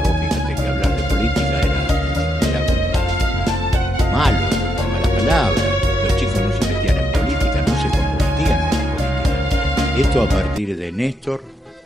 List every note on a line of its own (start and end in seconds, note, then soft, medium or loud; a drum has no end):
0.00 0.84 C#3 medium
0.00 2.91 C#3 medium
0.00 0.82 G#3 medium
0.00 0.05 D#4 medium
0.00 0.82 D#4 medium
0.00 0.05 F4 medium
0.00 9.21 F4 medium
0.00 0.84 A#4 medium
0.00 0.06 C#5 loud
0.00 0.54 G#5 medium
0.05 0.27 D#2 medium
0.05 0.30 D#4 medium
0.05 0.30 F4 medium
0.05 0.30 C#5 medium
0.05 kick medium
0.05 closed hi-hat medium
0.31 0.53 C#2 medium
0.31 0.56 D#4 medium
0.31 0.56 F4 medium
0.31 0.57 C#5 medium
0.31 snare loud
0.31 closed hi-hat loud
0.57 0.79 C2 medium
0.57 0.82 D#4 medium
0.57 0.83 F4 medium
0.57 0.83 C#5 medium
0.57 2.42 F5 loud
0.57 closed hi-hat medium
0.84 1.05 C#2 loud
0.84 1.59 C#3 medium
0.84 2.92 A#3 medium
0.84 5.00 C4 medium
0.84 1.08 C#4 medium
0.84 1.09 A#4 medium
0.84 1.09 C5 loud
0.84 kick loud
0.84 closed hi-hat medium
0.97 snare soft
1.09 1.34 C#4 medium
1.09 1.35 A#4 medium
1.09 1.35 C5 medium
1.09 kick medium
1.09 closed hi-hat medium
1.23 1.34 C#2 medium
1.36 1.58 C#2 medium
1.36 1.61 C#4 medium
1.36 1.61 A#4 medium
1.36 1.62 C#5 medium
1.36 snare medium
1.36 closed hi-hat medium
1.63 1.84 C#2 loud
1.63 1.87 C#4 medium
1.63 1.87 A#4 medium
1.63 1.88 C5 medium
1.63 kick loud
1.63 closed hi-hat medium
1.89 2.11 C#2 medium
1.89 2.13 C#4 loud
1.89 2.14 A#4 loud
1.89 2.14 D#5 loud
1.89 kick medium
1.89 closed hi-hat medium
2.15 2.37 D#2 medium
2.15 2.40 C#4 medium
2.15 2.40 A#4 medium
2.15 2.41 C#5 medium
2.15 closed hi-hat medium
2.41 2.63 C#2 medium
2.41 2.66 C#4 medium
2.41 2.66 A#4 medium
2.41 2.67 C5 medium
2.41 2.95 D#5 loud
2.41 snare loud
2.41 closed hi-hat loud
2.68 2.90 E1 medium
2.68 2.93 C#4 medium
2.68 2.93 A#4 medium
2.68 2.93 C5 medium
2.68 kick medium
2.68 closed hi-hat medium
2.94 3.16 F1 medium
2.94 5.02 A3 medium
2.94 3.19 F4 medium
2.94 3.19 A4 medium
2.94 3.19 C5 loud
2.94 3.47 F5 loud
2.94 kick loud
2.94 closed hi-hat medium
3.07 snare soft
3.20 3.45 F4 medium
3.20 3.45 A4 medium
3.20 3.46 D#5 medium
3.20 kick medium
3.20 closed hi-hat medium
3.34 3.45 F1 medium
3.46 3.69 F1 medium
3.46 3.71 F4 medium
3.46 3.72 A4 medium
3.46 3.72 C5 medium
3.46 3.74 A5 loud
3.46 snare medium
3.46 closed hi-hat medium
3.73 3.95 F1 medium
3.73 3.98 F4 medium
3.73 3.98 A4 medium
3.73 3.98 C5 medium
3.73 3.92 F#5 loud
3.73 kick medium
3.73 closed hi-hat medium
3.93 4.00 F#5 medium
3.99 4.21 F1 medium
3.99 4.24 F4 medium
3.99 4.24 A4 medium
3.99 4.25 D#5 medium
3.99 4.79 F5 loud
3.99 kick medium
3.99 closed hi-hat medium
4.25 4.47 F#1 medium
4.25 4.50 F4 medium
4.25 4.51 A4 medium
4.25 4.51 D#5 medium
4.25 kick medium
4.25 closed hi-hat medium
4.51 4.74 F1 medium
4.51 4.76 F4 medium
4.51 4.77 A4 medium
4.51 4.77 C5 medium
4.51 snare loud
4.51 closed hi-hat loud
4.78 5.00 F1 medium
4.78 5.02 F4 medium
4.78 5.03 A4 medium
4.78 5.03 C5 medium
4.78 6.63 C#5 loud
4.78 closed hi-hat medium
5.04 5.26 F#1 medium
5.04 7.13 F#3 medium
5.04 7.13 C#4 medium
5.04 5.29 F4 medium
5.04 5.29 F#4 medium
5.04 5.29 A#4 loud
5.04 7.13 A#4 medium
5.04 kick loud
5.04 closed hi-hat medium
5.18 snare soft
5.30 5.55 F4 medium
5.30 5.55 F#4 medium
5.30 5.56 A#4 medium
5.30 kick medium
5.30 closed hi-hat medium
5.44 5.55 F#1 medium
5.57 5.79 F#1 medium
5.57 5.81 F4 medium
5.57 5.82 F#4 medium
5.57 5.82 C5 medium
5.57 snare loud
5.57 closed hi-hat medium
5.83 6.05 F#1 medium
5.83 6.07 F4 medium
5.83 6.08 F#4 medium
5.83 6.08 A#4 medium
5.83 kick medium
5.83 closed hi-hat medium
6.09 6.31 F#1 medium
6.09 6.34 F4 loud
6.09 6.34 F#4 medium
6.09 6.34 A#4 loud
6.09 kick medium
6.09 closed hi-hat medium
6.35 6.57 G#1 medium
6.35 6.60 F4 medium
6.35 6.60 F#4 medium
6.35 6.61 A#4 medium
6.35 closed hi-hat medium
6.62 6.84 F#1 medium
6.62 6.86 F4 medium
6.62 6.86 F#4 medium
6.62 6.87 G#4 medium
6.62 7.12 D#5 medium
6.62 snare loud
6.62 closed hi-hat loud
6.87 7.10 C2 medium
6.87 7.13 F4 medium
6.87 7.13 F#4 medium
6.87 7.13 C#5 medium
6.87 kick loud
6.87 closed hi-hat medium
7.14 7.36 C#2 loud
7.14 7.41 C#3 medium
7.14 7.90 C#3 medium
7.14 10.58 C#3 medium
7.14 7.41 F3 medium
7.14 7.41 G#3 medium
7.14 9.23 C#4 medium
7.14 7.39 D#4 medium
7.14 9.23 D#4 medium
7.14 7.40 D#4 medium
7.14 7.39 F4 medium
7.14 7.40 C#5 loud
7.14 7.68 F5 medium
7.14 kick loud
7.14 closed hi-hat medium
7.28 snare soft
7.40 7.66 G#3 soft
7.40 7.65 D#4 medium
7.40 7.67 D#4 medium
7.40 7.67 F4 medium
7.40 7.66 F4 medium
7.40 7.66 C#5 medium
7.40 kick medium
7.40 closed hi-hat medium
7.54 7.65 C#2 medium
7.66 7.89 C#2 medium
7.66 8.20 C#3 medium
7.66 8.18 F3 medium
7.66 8.19 G#3 medium
7.66 7.91 D#4 medium
7.66 8.20 D#4 medium
7.66 7.92 F4 medium
7.66 8.21 F4 medium
7.66 7.92 G#4 medium
7.66 8.17 G#5 loud
7.66 snare loud
7.66 closed hi-hat medium
7.93 8.15 C#2 medium
7.93 8.18 D#4 medium
7.93 8.18 F4 medium
7.93 8.18 C#5 medium
7.93 kick medium
7.93 closed hi-hat medium
8.19 8.42 C#2 loud
8.19 8.46 F3 medium
8.19 8.46 G#3 medium
8.19 8.44 D#4 medium
8.19 8.45 D#4 medium
8.19 8.45 F4 medium
8.19 8.44 F4 medium
8.19 8.45 C#5 loud
8.19 8.95 G#5 loud
8.19 kick medium
8.19 closed hi-hat medium
8.45 8.68 D#2 medium
8.45 8.71 G#3 soft
8.45 8.70 D#4 medium
8.45 8.72 D#4 medium
8.45 8.72 F4 medium
8.45 8.71 F4 medium
8.45 8.71 C#5 medium
8.45 kick medium
8.45 closed hi-hat medium
8.71 8.94 C#2 medium
8.71 8.98 C#3 medium
8.71 8.98 F3 medium
8.71 8.99 G#3 medium
8.71 8.97 D#4 medium
8.71 8.98 D#4 medium
8.71 8.97 F4 medium
8.71 8.96 F4 medium
8.71 8.98 C#5 medium
8.71 snare loud
8.71 closed hi-hat loud
8.97 9.20 C2 medium
8.97 9.25 G#3 soft
8.97 9.23 D#4 medium
8.97 9.25 D#4 soft
8.97 9.24 F4 medium
8.97 9.24 C#5 medium
8.97 10.58 F5 loud
8.97 closed hi-hat medium
9.24 9.47 C#2 loud
9.24 9.51 C#3 medium
9.24 10.00 C#3 medium
9.24 9.51 F3 medium
9.24 9.51 A#3 medium
9.24 10.58 A#3 medium
9.24 10.58 C4 medium
9.24 9.50 C4 medium
9.24 9.49 C#4 loud
9.24 10.58 F4 medium
9.24 9.49 F4 medium
9.24 9.50 A#4 medium
9.24 9.50 C5 loud
9.24 kick loud
9.24 closed hi-hat medium
9.50 9.76 A#3 soft
9.50 9.77 C4 medium
9.50 9.76 C#4 medium
9.50 9.77 F4 medium
9.50 9.76 A#4 medium
9.50 9.76 C#5 medium
9.50 kick medium
9.50 closed hi-hat medium
9.65 9.75 C#2 medium
9.77 9.99 C#2 medium
9.77 10.30 C#3 medium
9.77 10.29 F3 medium
9.77 10.29 A#3 medium
9.77 10.31 C4 medium
9.77 10.02 C#4 medium
9.77 10.31 F4 loud
9.77 10.03 A#4 medium
9.77 10.03 D#5 medium
9.77 snare loud
9.77 closed hi-hat medium
10.04 10.25 C#2 medium
10.04 10.29 C#4 medium
10.04 10.29 A#4 medium
10.04 10.29 C5 medium
10.04 10.29 A#5 medium
10.04 kick loud
10.04 closed hi-hat medium
10.29 10.52 C#2 loud
10.29 10.56 F3 medium
10.29 10.57 A#3 medium
10.29 10.56 C4 medium
10.29 10.55 C#4 loud
10.29 10.55 F4 medium
10.29 10.55 A#4 loud
10.29 10.56 D#5 loud
10.29 10.55 G#5 medium
10.29 kick medium
10.29 closed hi-hat medium